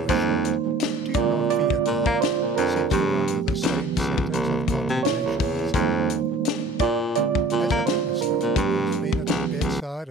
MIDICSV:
0, 0, Header, 1, 4, 480
1, 0, Start_track
1, 0, Key_signature, -4, "minor"
1, 0, Tempo, 705882
1, 63, Time_signature, 4, 2, 24, 8
1, 6666, End_track
2, 0, Start_track
2, 0, Title_t, "Reed electric piano"
2, 0, Program_c, 0, 4
2, 0, Control_c, 0, 64, 127
2, 0, Note_on_c, 0, 49, 47
2, 0, Note_on_c, 0, 52, 42
2, 0, Note_on_c, 0, 58, 52
2, 0, Note_on_c, 0, 64, 69
2, 0, Note_on_c, 0, 73, 88
2, 62, Note_on_c, 0, 72, 86
2, 67, Note_on_c, 0, 51, 47
2, 71, Note_on_c, 0, 55, 41
2, 73, Control_c, 0, 64, 0
2, 74, Note_off_c, 0, 58, 0
2, 74, Note_on_c, 0, 56, 45
2, 75, Note_off_c, 0, 64, 0
2, 75, Note_off_c, 0, 73, 0
2, 76, Note_off_c, 0, 49, 0
2, 77, Note_on_c, 0, 58, 54
2, 77, Note_on_c, 0, 63, 68
2, 78, Note_off_c, 0, 52, 0
2, 201, Control_c, 0, 64, 127
2, 758, Note_off_c, 0, 51, 0
2, 760, Note_off_c, 0, 55, 0
2, 761, Note_off_c, 0, 56, 0
2, 763, Note_off_c, 0, 58, 0
2, 763, Note_off_c, 0, 63, 0
2, 780, Note_on_c, 0, 74, 91
2, 782, Note_on_c, 0, 50, 51
2, 788, Note_on_c, 0, 56, 48
2, 791, Control_c, 0, 64, 0
2, 793, Note_on_c, 0, 60, 57
2, 795, Note_on_c, 0, 65, 69
2, 804, Note_off_c, 0, 72, 0
2, 888, Note_off_c, 0, 74, 0
2, 893, Control_c, 0, 64, 127
2, 900, Note_off_c, 0, 65, 0
2, 1021, Note_on_c, 0, 74, 88
2, 1034, Note_on_c, 0, 65, 70
2, 1440, Note_off_c, 0, 65, 0
2, 1455, Note_off_c, 0, 74, 0
2, 1463, Note_on_c, 0, 74, 59
2, 1475, Note_off_c, 0, 50, 0
2, 1478, Note_off_c, 0, 56, 0
2, 1481, Note_off_c, 0, 60, 0
2, 1502, Note_on_c, 0, 72, 86
2, 1504, Note_off_c, 0, 74, 0
2, 1518, Note_on_c, 0, 65, 63
2, 1735, Note_off_c, 0, 65, 0
2, 1744, Note_on_c, 0, 70, 78
2, 1750, Note_off_c, 0, 72, 0
2, 1759, Note_on_c, 0, 62, 60
2, 1852, Note_off_c, 0, 70, 0
2, 1863, Note_off_c, 0, 62, 0
2, 1985, Note_on_c, 0, 67, 68
2, 1990, Note_on_c, 0, 53, 46
2, 1992, Control_c, 0, 64, 0
2, 1992, Note_on_c, 0, 57, 45
2, 1998, Note_on_c, 0, 59, 51
2, 2099, Control_c, 0, 64, 127
2, 2443, Note_off_c, 0, 53, 0
2, 2444, Note_off_c, 0, 57, 0
2, 2466, Note_off_c, 0, 59, 0
2, 2467, Note_on_c, 0, 51, 50
2, 2470, Note_on_c, 0, 53, 42
2, 2472, Control_c, 0, 64, 0
2, 2474, Note_on_c, 0, 59, 54
2, 2593, Control_c, 0, 64, 127
2, 2917, Note_off_c, 0, 67, 0
2, 2921, Note_off_c, 0, 51, 0
2, 2923, Note_off_c, 0, 53, 0
2, 2925, Note_off_c, 0, 59, 0
2, 2952, Control_c, 0, 64, 0
2, 2952, Note_on_c, 0, 49, 45
2, 2955, Note_on_c, 0, 52, 45
2, 2959, Note_on_c, 0, 58, 54
2, 3088, Control_c, 0, 64, 127
2, 3420, Note_on_c, 0, 73, 86
2, 3433, Note_on_c, 0, 64, 67
2, 3641, Note_off_c, 0, 49, 0
2, 3642, Note_off_c, 0, 52, 0
2, 3644, Note_off_c, 0, 58, 0
2, 3874, Note_off_c, 0, 73, 0
2, 3881, Note_off_c, 0, 64, 0
2, 3905, Note_on_c, 0, 72, 79
2, 3912, Control_c, 0, 64, 0
2, 3914, Note_on_c, 0, 51, 49
2, 3917, Note_on_c, 0, 55, 43
2, 3919, Note_on_c, 0, 56, 41
2, 3921, Note_on_c, 0, 63, 65
2, 3923, Note_on_c, 0, 58, 49
2, 4012, Control_c, 0, 64, 127
2, 4240, Note_off_c, 0, 51, 0
2, 4242, Note_off_c, 0, 55, 0
2, 4243, Note_off_c, 0, 56, 0
2, 4245, Note_off_c, 0, 58, 0
2, 4605, Note_off_c, 0, 63, 0
2, 4626, Note_on_c, 0, 74, 94
2, 4632, Control_c, 0, 64, 0
2, 4638, Note_on_c, 0, 65, 69
2, 4646, Note_off_c, 0, 72, 0
2, 4734, Note_off_c, 0, 74, 0
2, 4743, Note_off_c, 0, 65, 0
2, 4767, Control_c, 0, 64, 127
2, 4866, Note_on_c, 0, 74, 89
2, 4872, Note_on_c, 0, 50, 47
2, 4877, Note_on_c, 0, 56, 46
2, 4880, Note_on_c, 0, 65, 68
2, 4882, Note_on_c, 0, 60, 52
2, 5324, Note_off_c, 0, 65, 0
2, 5345, Note_on_c, 0, 72, 88
2, 5358, Note_on_c, 0, 65, 64
2, 5359, Note_off_c, 0, 74, 0
2, 5561, Note_off_c, 0, 50, 0
2, 5563, Note_off_c, 0, 56, 0
2, 5565, Note_off_c, 0, 60, 0
2, 5575, Note_off_c, 0, 65, 0
2, 5583, Note_on_c, 0, 70, 78
2, 5591, Note_off_c, 0, 72, 0
2, 5595, Note_on_c, 0, 62, 62
2, 5691, Note_off_c, 0, 70, 0
2, 5701, Note_off_c, 0, 62, 0
2, 5822, Note_on_c, 0, 67, 68
2, 5827, Note_on_c, 0, 53, 47
2, 5832, Note_on_c, 0, 57, 44
2, 5834, Control_c, 0, 64, 0
2, 5834, Note_on_c, 0, 59, 53
2, 5948, Control_c, 0, 64, 127
2, 6281, Note_off_c, 0, 53, 0
2, 6284, Note_off_c, 0, 57, 0
2, 6307, Note_on_c, 0, 51, 46
2, 6308, Note_off_c, 0, 59, 0
2, 6310, Note_on_c, 0, 53, 43
2, 6311, Control_c, 0, 64, 0
2, 6316, Note_on_c, 0, 59, 53
2, 6445, Control_c, 0, 64, 127
2, 6666, Note_off_c, 0, 51, 0
2, 6666, Note_off_c, 0, 53, 0
2, 6666, Note_off_c, 0, 59, 0
2, 6666, Note_off_c, 0, 67, 0
2, 6666, End_track
3, 0, Start_track
3, 0, Title_t, "Baritone saxophone"
3, 0, Program_c, 1, 67
3, 64, Note_on_c, 1, 41, 91
3, 371, Note_off_c, 1, 41, 0
3, 445, Note_on_c, 1, 46, 40
3, 485, Note_off_c, 1, 46, 0
3, 684, Note_on_c, 1, 46, 41
3, 724, Note_off_c, 1, 46, 0
3, 786, Note_on_c, 1, 46, 80
3, 1092, Note_off_c, 1, 46, 0
3, 1270, Note_on_c, 1, 46, 78
3, 1378, Note_off_c, 1, 46, 0
3, 1404, Note_on_c, 1, 58, 88
3, 1487, Note_off_c, 1, 58, 0
3, 1644, Note_on_c, 1, 46, 63
3, 1728, Note_off_c, 1, 46, 0
3, 1750, Note_on_c, 1, 41, 77
3, 1944, Note_off_c, 1, 41, 0
3, 1985, Note_on_c, 1, 43, 88
3, 2292, Note_off_c, 1, 43, 0
3, 2370, Note_on_c, 1, 37, 41
3, 2409, Note_off_c, 1, 37, 0
3, 2465, Note_on_c, 1, 37, 87
3, 2575, Note_off_c, 1, 37, 0
3, 2603, Note_on_c, 1, 37, 42
3, 2644, Note_off_c, 1, 37, 0
3, 2704, Note_on_c, 1, 37, 75
3, 2900, Note_off_c, 1, 37, 0
3, 2945, Note_on_c, 1, 36, 78
3, 3140, Note_off_c, 1, 36, 0
3, 3185, Note_on_c, 1, 36, 72
3, 3295, Note_off_c, 1, 36, 0
3, 3329, Note_on_c, 1, 48, 89
3, 3410, Note_off_c, 1, 48, 0
3, 3571, Note_on_c, 1, 36, 71
3, 3675, Note_on_c, 1, 40, 85
3, 3685, Note_off_c, 1, 36, 0
3, 3866, Note_off_c, 1, 40, 0
3, 3906, Note_on_c, 1, 41, 89
3, 4212, Note_off_c, 1, 41, 0
3, 4286, Note_on_c, 1, 46, 41
3, 4326, Note_off_c, 1, 46, 0
3, 4527, Note_on_c, 1, 46, 41
3, 4566, Note_off_c, 1, 46, 0
3, 4627, Note_on_c, 1, 46, 91
3, 4933, Note_off_c, 1, 46, 0
3, 5112, Note_on_c, 1, 46, 77
3, 5219, Note_off_c, 1, 46, 0
3, 5245, Note_on_c, 1, 58, 83
3, 5328, Note_off_c, 1, 58, 0
3, 5587, Note_on_c, 1, 46, 42
3, 5640, Note_off_c, 1, 46, 0
3, 5725, Note_on_c, 1, 46, 77
3, 5808, Note_off_c, 1, 46, 0
3, 5827, Note_on_c, 1, 43, 85
3, 6133, Note_off_c, 1, 43, 0
3, 6208, Note_on_c, 1, 37, 42
3, 6247, Note_off_c, 1, 37, 0
3, 6307, Note_on_c, 1, 37, 89
3, 6417, Note_off_c, 1, 37, 0
3, 6444, Note_on_c, 1, 37, 41
3, 6484, Note_off_c, 1, 37, 0
3, 6541, Note_on_c, 1, 37, 76
3, 6666, Note_off_c, 1, 37, 0
3, 6666, End_track
4, 0, Start_track
4, 0, Title_t, "Drums"
4, 62, Note_on_c, 9, 36, 98
4, 62, Note_on_c, 9, 42, 73
4, 130, Note_off_c, 9, 36, 0
4, 130, Note_off_c, 9, 42, 0
4, 304, Note_on_c, 9, 42, 65
4, 372, Note_off_c, 9, 42, 0
4, 543, Note_on_c, 9, 42, 84
4, 563, Note_on_c, 9, 38, 104
4, 611, Note_off_c, 9, 42, 0
4, 631, Note_off_c, 9, 38, 0
4, 774, Note_on_c, 9, 42, 61
4, 780, Note_on_c, 9, 36, 94
4, 842, Note_off_c, 9, 42, 0
4, 848, Note_off_c, 9, 36, 0
4, 1021, Note_on_c, 9, 42, 68
4, 1089, Note_off_c, 9, 42, 0
4, 1158, Note_on_c, 9, 36, 75
4, 1226, Note_off_c, 9, 36, 0
4, 1261, Note_on_c, 9, 42, 52
4, 1329, Note_off_c, 9, 42, 0
4, 1400, Note_on_c, 9, 36, 82
4, 1468, Note_off_c, 9, 36, 0
4, 1508, Note_on_c, 9, 42, 61
4, 1519, Note_on_c, 9, 38, 91
4, 1576, Note_off_c, 9, 42, 0
4, 1587, Note_off_c, 9, 38, 0
4, 1751, Note_on_c, 9, 42, 69
4, 1819, Note_off_c, 9, 42, 0
4, 1876, Note_on_c, 9, 42, 32
4, 1944, Note_off_c, 9, 42, 0
4, 1981, Note_on_c, 9, 36, 92
4, 1982, Note_on_c, 9, 42, 71
4, 2049, Note_off_c, 9, 36, 0
4, 2050, Note_off_c, 9, 42, 0
4, 2228, Note_on_c, 9, 42, 60
4, 2296, Note_off_c, 9, 42, 0
4, 2367, Note_on_c, 9, 36, 77
4, 2435, Note_off_c, 9, 36, 0
4, 2470, Note_on_c, 9, 42, 86
4, 2490, Note_on_c, 9, 38, 105
4, 2538, Note_off_c, 9, 42, 0
4, 2558, Note_off_c, 9, 38, 0
4, 2698, Note_on_c, 9, 42, 63
4, 2699, Note_on_c, 9, 36, 73
4, 2766, Note_off_c, 9, 42, 0
4, 2767, Note_off_c, 9, 36, 0
4, 2841, Note_on_c, 9, 36, 84
4, 2909, Note_off_c, 9, 36, 0
4, 2948, Note_on_c, 9, 42, 68
4, 3016, Note_off_c, 9, 42, 0
4, 3181, Note_on_c, 9, 42, 52
4, 3182, Note_on_c, 9, 36, 75
4, 3249, Note_off_c, 9, 42, 0
4, 3250, Note_off_c, 9, 36, 0
4, 3323, Note_on_c, 9, 42, 30
4, 3391, Note_off_c, 9, 42, 0
4, 3433, Note_on_c, 9, 42, 61
4, 3444, Note_on_c, 9, 38, 90
4, 3501, Note_off_c, 9, 42, 0
4, 3512, Note_off_c, 9, 38, 0
4, 3672, Note_on_c, 9, 36, 87
4, 3673, Note_on_c, 9, 46, 46
4, 3740, Note_off_c, 9, 36, 0
4, 3741, Note_off_c, 9, 46, 0
4, 3800, Note_on_c, 9, 42, 32
4, 3868, Note_off_c, 9, 42, 0
4, 3903, Note_on_c, 9, 36, 97
4, 3905, Note_on_c, 9, 42, 73
4, 3971, Note_off_c, 9, 36, 0
4, 3973, Note_off_c, 9, 42, 0
4, 4146, Note_on_c, 9, 42, 60
4, 4214, Note_off_c, 9, 42, 0
4, 4386, Note_on_c, 9, 42, 85
4, 4406, Note_on_c, 9, 38, 103
4, 4454, Note_off_c, 9, 42, 0
4, 4474, Note_off_c, 9, 38, 0
4, 4619, Note_on_c, 9, 42, 62
4, 4623, Note_on_c, 9, 36, 94
4, 4687, Note_off_c, 9, 42, 0
4, 4691, Note_off_c, 9, 36, 0
4, 4863, Note_on_c, 9, 42, 68
4, 4931, Note_off_c, 9, 42, 0
4, 5000, Note_on_c, 9, 36, 75
4, 5068, Note_off_c, 9, 36, 0
4, 5099, Note_on_c, 9, 42, 52
4, 5167, Note_off_c, 9, 42, 0
4, 5240, Note_on_c, 9, 36, 82
4, 5241, Note_on_c, 9, 42, 31
4, 5308, Note_off_c, 9, 36, 0
4, 5309, Note_off_c, 9, 42, 0
4, 5349, Note_on_c, 9, 42, 63
4, 5360, Note_on_c, 9, 38, 88
4, 5417, Note_off_c, 9, 42, 0
4, 5428, Note_off_c, 9, 38, 0
4, 5589, Note_on_c, 9, 42, 67
4, 5657, Note_off_c, 9, 42, 0
4, 5715, Note_on_c, 9, 42, 31
4, 5783, Note_off_c, 9, 42, 0
4, 5821, Note_on_c, 9, 36, 94
4, 5823, Note_on_c, 9, 42, 73
4, 5889, Note_off_c, 9, 36, 0
4, 5891, Note_off_c, 9, 42, 0
4, 6067, Note_on_c, 9, 42, 64
4, 6135, Note_off_c, 9, 42, 0
4, 6206, Note_on_c, 9, 36, 78
4, 6274, Note_off_c, 9, 36, 0
4, 6305, Note_on_c, 9, 42, 85
4, 6325, Note_on_c, 9, 38, 105
4, 6373, Note_off_c, 9, 42, 0
4, 6393, Note_off_c, 9, 38, 0
4, 6536, Note_on_c, 9, 42, 62
4, 6538, Note_on_c, 9, 36, 79
4, 6604, Note_off_c, 9, 42, 0
4, 6606, Note_off_c, 9, 36, 0
4, 6666, End_track
0, 0, End_of_file